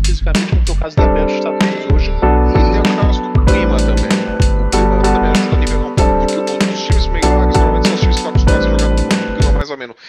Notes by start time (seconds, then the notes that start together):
Already playing: G1
0.04 closed hi-hat
0.21 F#1
0.35 snare, closed hi-hat
0.52 kick
0.67 F#1, closed hi-hat
0.97 D1 G3 C4 D4 A4, kick
1.61 snare
1.90 D1, kick
2.22 B1 F#3 B3 D4 A4
2.54 A1 F#3 B3 D4 A4, kick
2.85 snare
3.02 kick
3.35 G1, kick
3.46 A1 A2 G3 C4 D4 B4, kick, closed hi-hat
3.79 closed hi-hat
3.97 closed hi-hat
4.11 snare, closed hi-hat
4.28 G1
4.40 G1, kick, closed hi-hat
4.72 G1 G3 B3 F#4 A4, closed hi-hat
5.03 G3 B3 F#4 A4, closed hi-hat
5.21 F#1
5.35 snare, closed hi-hat
5.52 kick
5.67 F#1, closed hi-hat
5.97 D1 G3 C4 D4 A4, kick, closed hi-hat
6.28 closed hi-hat
6.47 closed hi-hat
6.61 snare, closed hi-hat
6.90 D1, kick, closed hi-hat
7.22 B1 F#3 B3 D4 A4, closed hi-hat
7.54 A1 F#3 B3 D4 A4, kick, closed hi-hat
7.85 snare, closed hi-hat
8.02 kick
8.17 closed hi-hat
8.35 G1, kick
8.47 A1 A2 G3 C4 D4 B4, kick, closed hi-hat
8.79 closed hi-hat
8.97 closed hi-hat
9.11 snare, closed hi-hat
9.28 G1
9.40 G1, kick, closed hi-hat